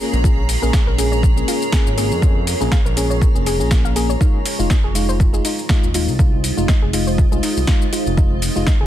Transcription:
Already playing: G#3 C#4 F4 G#4 A#4 C#5 A#5
0.00 A#3 C#4 G#4, shaker
0.13 A#1, shaker
0.24 A#3 C#4 F4 G#4, kick, shaker
0.49 open hi-hat, shaker
0.62 A#1 A#3 C#4 G#4 A#4, shaker
0.73 F5, kick, snare, shaker
0.87 A#1 A#4
0.98 A#3 C#4 G#4, open hi-hat, shaker
1.12 C#5, shaker
1.23 kick, shaker
1.36 A#3 C#4 G#4, shaker
1.48 F4, open hi-hat, shaker
1.62 shaker
1.72 A#3 C#4 G#4, kick, snare, shaker
1.86 G#1, shaker
1.97 A#3 C#4 G#4, open hi-hat, shaker
2.11 F2, shaker
2.22 A#3 C#4 F4 G#4, kick, shaker
2.47 open hi-hat, shaker
2.60 A#1 A#3 C#4 G#4 A#4, shaker
2.72 F5, kick, snare, shaker
2.86 A#1 A#4, shaker
2.96 A#3 C#4 G#4, open hi-hat, shaker
3.10 C#5, shaker
3.22 kick, shaker
3.35 F1 A#3 C#4 G#4, shaker
3.46 G#4, open hi-hat, shaker
3.60 A#1 A#3 C#4 G#4, shaker
3.71 F4, kick, snare, shaker
3.85 F5, shaker
3.96 A#3 C#4 G#4, open hi-hat, shaker
4.09 C#5, shaker
4.21 G#3 D#4 F4 C5, kick, shaker
4.45 D#5, open hi-hat, shaker
4.59 F1 G#3 D#4 F4, shaker
4.70 D#5, kick, snare, shaker
4.84 F1 G#4
4.95 G#3 D#4 F4, open hi-hat, shaker
5.09 C5, shaker
5.20 kick, shaker
5.33 G#3 D#4 F4 G#4, shaker
5.45 D#4, open hi-hat, shaker
5.59 shaker
5.69 G#3 D#4 F4, kick, snare, shaker
5.83 D#1, shaker
5.94 G#3 D#4 F4, open hi-hat, shaker
6.08 C2, shaker
6.19 G#3 D#4 F4, kick, shaker
6.44 open hi-hat, shaker
6.57 F1 G#3 D#4 F4, shaker
6.68 D#5, kick, snare, shaker
6.82 F1 G#4
6.93 G#3 D#4 F4, open hi-hat, shaker
7.07 C5, shaker
7.18 kick, shaker
7.32 C2 G#3 D#4 F4 G#4, shaker
7.43 D#4, open hi-hat, shaker
7.57 C2, shaker
7.67 G#3 D#4 F4, kick, snare, shaker
7.82 shaker
7.92 G#3 D#4 F4, open hi-hat, shaker
8.06 F1, shaker
8.17 G#3 D#4 F4 G4, kick, shaker
8.42 open hi-hat, shaker
8.55 F1 G#3 D#4 F4, shaker
8.67 D#5, kick, snare, shaker
8.80 F1 G#4

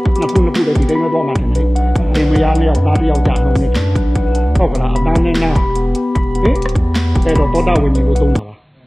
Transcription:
Already playing: B3 G4 B5
0.05 kick
0.15 G4, closed hi-hat
0.22 closed hi-hat
0.29 closed hi-hat
0.35 kick, closed hi-hat
0.55 B3, snare, clap, closed hi-hat
0.75 G4, kick, closed hi-hat
0.82 closed hi-hat
0.89 closed hi-hat
0.95 B5
1.16 B3
1.35 B1 D4, kick, closed hi-hat
1.55 B4, closed hi-hat
1.75 F#5, closed hi-hat
1.95 B1 D4, kick, closed hi-hat
2.15 B4, snare, clap, closed hi-hat
2.35 B1 F#5, kick, closed hi-hat
2.55 D4, closed hi-hat
2.75 F#2 B4, closed hi-hat
2.95 B1 F#5, kick, closed hi-hat
3.15 D4, closed hi-hat
3.25 B1, kick
3.35 B4, closed hi-hat
3.55 B1, kick, open hi-hat
3.75 F#2 D4, snare, clap, closed hi-hat
3.95 B1 B4, kick, closed hi-hat
4.15 B1 F#5, kick, closed hi-hat
4.35 D4, closed hi-hat
4.46 D2
4.55 E1 B3, kick, closed hi-hat
4.75 G4, closed hi-hat
4.95 B5, closed hi-hat
5.15 E1 B3, kick, closed hi-hat
5.35 G4, snare, clap, closed hi-hat
5.55 E1 B5, kick, closed hi-hat
5.75 B3, closed hi-hat
5.95 G4, closed hi-hat
6.15 E1 B5, kick, closed hi-hat
6.35 B3, closed hi-hat
6.45 E1, kick, cross-stick
6.56 G4, closed hi-hat
6.62 D1, cross-stick, closed hi-hat
6.69 closed hi-hat
6.75 E2, kick, closed hi-hat
6.95 B3, snare, clap, closed hi-hat
7.15 E1 G4, kick, closed hi-hat
7.22 closed hi-hat
7.29 closed hi-hat
7.35 E1 B5, kick, closed hi-hat
7.55 D1 B3, open hi-hat
7.65 E1
7.75 B1 D4, kick, closed hi-hat
7.95 B4, closed hi-hat
8.15 F#5, closed hi-hat
8.35 B1 D4, kick, closed hi-hat

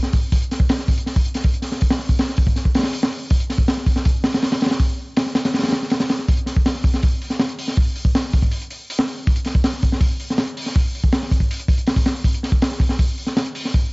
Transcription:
0.03 snare
0.13 kick, open hi-hat
0.32 kick, open hi-hat
0.42 closed hi-hat
0.51 snare, open hi-hat
0.60 kick
0.69 snare, open hi-hat
0.79 snare
0.88 kick, open hi-hat
0.98 closed hi-hat
1.06 snare, open hi-hat
1.16 kick, open hi-hat
1.25 closed hi-hat
1.34 snare, open hi-hat
1.44 kick, open hi-hat
1.54 closed hi-hat
1.62 snare, open hi-hat
1.72 snare
1.81 kick, open hi-hat
1.90 snare, open hi-hat
1.99 snare
2.09 kick, open hi-hat
2.19 snare, open hi-hat
2.29 snare
2.37 kick, open hi-hat
2.47 kick
2.56 snare, open hi-hat
2.65 kick
2.75 snare, open hi-hat
2.79 snare, open hi-hat
2.83 snare, open hi-hat
2.93 open hi-hat
3.03 snare
3.13 open hi-hat
3.30 kick, open hi-hat
3.40 closed hi-hat
3.50 snare, open hi-hat
3.58 kick
3.68 snare, open hi-hat
3.77 snare
3.86 kick, open hi-hat
3.96 snare
4.05 kick, open hi-hat
4.24 snare, open hi-hat
4.33 snare, open hi-hat
4.43 snare, open hi-hat
4.52 snare, open hi-hat
4.61 snare, open hi-hat
4.66 snare, open hi-hat
4.70 snare, open hi-hat
4.80 kick, open hi-hat
5.17 snare, open hi-hat
5.26 snare
5.35 snare, open hi-hat
5.45 snare, open hi-hat
5.54 snare, open hi-hat
5.59 snare, open hi-hat
5.63 snare, open hi-hat
5.68 snare, open hi-hat
5.72 snare, open hi-hat
5.82 snare
5.90 snare, open hi-hat
6.00 snare, open hi-hat
6.09 snare, open hi-hat
6.19 snare
6.28 kick, open hi-hat
6.37 closed hi-hat
6.46 snare, open hi-hat
6.57 kick
6.66 snare, open hi-hat
6.75 snare
6.84 kick, open hi-hat
6.94 snare
7.03 kick, open hi-hat
7.22 open hi-hat
7.30 snare
7.39 snare, open hi-hat
7.49 closed hi-hat
7.59 open hi-hat
7.68 snare
7.77 kick, open hi-hat
7.96 open hi-hat
8.05 kick
8.15 snare, open hi-hat
8.24 snare
8.33 kick, open hi-hat
8.42 kick
8.52 open hi-hat
8.62 closed hi-hat
8.71 open hi-hat
8.90 open hi-hat
8.99 snare
9.08 open hi-hat
9.27 kick, open hi-hat
9.36 closed hi-hat
9.45 snare, open hi-hat
9.55 kick
9.64 snare, open hi-hat
9.73 snare
9.82 kick, open hi-hat
9.92 snare
10.01 kick, open hi-hat
10.20 open hi-hat
10.30 snare
10.38 snare, open hi-hat
10.47 closed hi-hat
10.57 open hi-hat
10.66 snare
10.76 kick, open hi-hat
10.95 open hi-hat
11.04 kick
11.12 snare, open hi-hat
11.23 snare
11.31 kick, open hi-hat
11.40 kick
11.51 open hi-hat
11.59 closed hi-hat
11.68 kick, open hi-hat
11.78 closed hi-hat
11.87 snare, open hi-hat
11.96 kick, open hi-hat
12.06 snare, open hi-hat
12.14 snare, open hi-hat
12.24 kick, open hi-hat
12.34 closed hi-hat
12.43 snare, open hi-hat
12.52 kick
12.62 snare, open hi-hat
12.71 snare
12.80 kick, open hi-hat
12.89 snare
12.99 kick, open hi-hat
13.18 open hi-hat
13.27 snare
13.37 snare, open hi-hat
13.46 closed hi-hat
13.55 open hi-hat
13.65 snare
13.74 kick, open hi-hat

